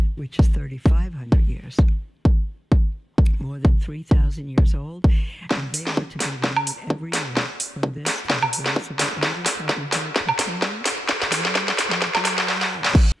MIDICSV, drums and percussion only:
0, 0, Header, 1, 2, 480
1, 0, Start_track
1, 0, Tempo, 465116
1, 1843, Time_signature, 4, 2, 24, 8
1, 13540, End_track
2, 0, Start_track
2, 0, Title_t, "Drums"
2, 404, Note_on_c, 9, 36, 106
2, 507, Note_off_c, 9, 36, 0
2, 883, Note_on_c, 9, 36, 105
2, 986, Note_off_c, 9, 36, 0
2, 1363, Note_on_c, 9, 36, 104
2, 1466, Note_off_c, 9, 36, 0
2, 1843, Note_on_c, 9, 36, 106
2, 1947, Note_off_c, 9, 36, 0
2, 2323, Note_on_c, 9, 36, 98
2, 2427, Note_off_c, 9, 36, 0
2, 2803, Note_on_c, 9, 36, 99
2, 2907, Note_off_c, 9, 36, 0
2, 3284, Note_on_c, 9, 36, 105
2, 3387, Note_off_c, 9, 36, 0
2, 3764, Note_on_c, 9, 36, 109
2, 3867, Note_off_c, 9, 36, 0
2, 4244, Note_on_c, 9, 36, 105
2, 4347, Note_off_c, 9, 36, 0
2, 4724, Note_on_c, 9, 36, 104
2, 4827, Note_off_c, 9, 36, 0
2, 5204, Note_on_c, 9, 36, 105
2, 5307, Note_off_c, 9, 36, 0
2, 5683, Note_on_c, 9, 36, 116
2, 5683, Note_on_c, 9, 38, 46
2, 5786, Note_off_c, 9, 38, 0
2, 5787, Note_off_c, 9, 36, 0
2, 5922, Note_on_c, 9, 46, 111
2, 6025, Note_off_c, 9, 46, 0
2, 6055, Note_on_c, 9, 38, 42
2, 6158, Note_off_c, 9, 38, 0
2, 6163, Note_on_c, 9, 36, 108
2, 6267, Note_off_c, 9, 36, 0
2, 6403, Note_on_c, 9, 38, 48
2, 6403, Note_on_c, 9, 46, 89
2, 6506, Note_off_c, 9, 38, 0
2, 6506, Note_off_c, 9, 46, 0
2, 6642, Note_on_c, 9, 38, 49
2, 6643, Note_on_c, 9, 36, 113
2, 6746, Note_off_c, 9, 36, 0
2, 6746, Note_off_c, 9, 38, 0
2, 6775, Note_on_c, 9, 76, 63
2, 6878, Note_off_c, 9, 76, 0
2, 6883, Note_on_c, 9, 46, 97
2, 6986, Note_off_c, 9, 46, 0
2, 7123, Note_on_c, 9, 36, 108
2, 7226, Note_off_c, 9, 36, 0
2, 7362, Note_on_c, 9, 38, 59
2, 7362, Note_on_c, 9, 46, 95
2, 7465, Note_off_c, 9, 38, 0
2, 7465, Note_off_c, 9, 46, 0
2, 7603, Note_on_c, 9, 36, 120
2, 7603, Note_on_c, 9, 38, 60
2, 7706, Note_off_c, 9, 36, 0
2, 7706, Note_off_c, 9, 38, 0
2, 7842, Note_on_c, 9, 46, 113
2, 7946, Note_off_c, 9, 46, 0
2, 8083, Note_on_c, 9, 36, 120
2, 8186, Note_off_c, 9, 36, 0
2, 8322, Note_on_c, 9, 38, 62
2, 8322, Note_on_c, 9, 46, 93
2, 8425, Note_off_c, 9, 38, 0
2, 8425, Note_off_c, 9, 46, 0
2, 8562, Note_on_c, 9, 38, 66
2, 8563, Note_on_c, 9, 36, 123
2, 8665, Note_off_c, 9, 38, 0
2, 8666, Note_off_c, 9, 36, 0
2, 8694, Note_on_c, 9, 76, 61
2, 8798, Note_off_c, 9, 76, 0
2, 8802, Note_on_c, 9, 46, 113
2, 8905, Note_off_c, 9, 46, 0
2, 8934, Note_on_c, 9, 38, 62
2, 9037, Note_off_c, 9, 38, 0
2, 9043, Note_on_c, 9, 36, 116
2, 9146, Note_off_c, 9, 36, 0
2, 9282, Note_on_c, 9, 38, 72
2, 9282, Note_on_c, 9, 46, 96
2, 9385, Note_off_c, 9, 38, 0
2, 9385, Note_off_c, 9, 46, 0
2, 9521, Note_on_c, 9, 38, 75
2, 9523, Note_on_c, 9, 36, 121
2, 9625, Note_off_c, 9, 38, 0
2, 9626, Note_off_c, 9, 36, 0
2, 9761, Note_on_c, 9, 38, 78
2, 9761, Note_on_c, 9, 46, 121
2, 9865, Note_off_c, 9, 38, 0
2, 9865, Note_off_c, 9, 46, 0
2, 10001, Note_on_c, 9, 38, 77
2, 10003, Note_on_c, 9, 36, 121
2, 10105, Note_off_c, 9, 38, 0
2, 10106, Note_off_c, 9, 36, 0
2, 10242, Note_on_c, 9, 38, 79
2, 10242, Note_on_c, 9, 46, 95
2, 10345, Note_off_c, 9, 38, 0
2, 10345, Note_off_c, 9, 46, 0
2, 10483, Note_on_c, 9, 36, 125
2, 10483, Note_on_c, 9, 38, 84
2, 10586, Note_off_c, 9, 36, 0
2, 10586, Note_off_c, 9, 38, 0
2, 10615, Note_on_c, 9, 76, 61
2, 10718, Note_off_c, 9, 76, 0
2, 10722, Note_on_c, 9, 38, 85
2, 10722, Note_on_c, 9, 46, 119
2, 10825, Note_off_c, 9, 38, 0
2, 10825, Note_off_c, 9, 46, 0
2, 10963, Note_on_c, 9, 36, 123
2, 10963, Note_on_c, 9, 38, 79
2, 11066, Note_off_c, 9, 36, 0
2, 11066, Note_off_c, 9, 38, 0
2, 11203, Note_on_c, 9, 38, 88
2, 11203, Note_on_c, 9, 46, 103
2, 11306, Note_off_c, 9, 38, 0
2, 11306, Note_off_c, 9, 46, 0
2, 11442, Note_on_c, 9, 38, 96
2, 11443, Note_on_c, 9, 36, 123
2, 11546, Note_off_c, 9, 36, 0
2, 11546, Note_off_c, 9, 38, 0
2, 11575, Note_on_c, 9, 38, 79
2, 11678, Note_off_c, 9, 38, 0
2, 11682, Note_on_c, 9, 38, 103
2, 11682, Note_on_c, 9, 46, 119
2, 11786, Note_off_c, 9, 38, 0
2, 11786, Note_off_c, 9, 46, 0
2, 11815, Note_on_c, 9, 38, 85
2, 11919, Note_off_c, 9, 38, 0
2, 11923, Note_on_c, 9, 36, 120
2, 11923, Note_on_c, 9, 38, 102
2, 12026, Note_off_c, 9, 36, 0
2, 12026, Note_off_c, 9, 38, 0
2, 12056, Note_on_c, 9, 38, 86
2, 12159, Note_off_c, 9, 38, 0
2, 12163, Note_on_c, 9, 38, 99
2, 12163, Note_on_c, 9, 46, 93
2, 12266, Note_off_c, 9, 38, 0
2, 12266, Note_off_c, 9, 46, 0
2, 12295, Note_on_c, 9, 38, 89
2, 12399, Note_off_c, 9, 38, 0
2, 12403, Note_on_c, 9, 36, 124
2, 12403, Note_on_c, 9, 38, 96
2, 12506, Note_off_c, 9, 36, 0
2, 12507, Note_off_c, 9, 38, 0
2, 12536, Note_on_c, 9, 38, 93
2, 12536, Note_on_c, 9, 76, 62
2, 12639, Note_off_c, 9, 38, 0
2, 12639, Note_off_c, 9, 76, 0
2, 12643, Note_on_c, 9, 38, 101
2, 12643, Note_on_c, 9, 46, 110
2, 12746, Note_off_c, 9, 38, 0
2, 12746, Note_off_c, 9, 46, 0
2, 12776, Note_on_c, 9, 38, 97
2, 12879, Note_off_c, 9, 38, 0
2, 12884, Note_on_c, 9, 38, 59
2, 12987, Note_off_c, 9, 38, 0
2, 13016, Note_on_c, 9, 38, 67
2, 13119, Note_off_c, 9, 38, 0
2, 13256, Note_on_c, 9, 38, 84
2, 13359, Note_off_c, 9, 38, 0
2, 13363, Note_on_c, 9, 36, 123
2, 13364, Note_on_c, 9, 49, 104
2, 13467, Note_off_c, 9, 36, 0
2, 13467, Note_off_c, 9, 49, 0
2, 13540, End_track
0, 0, End_of_file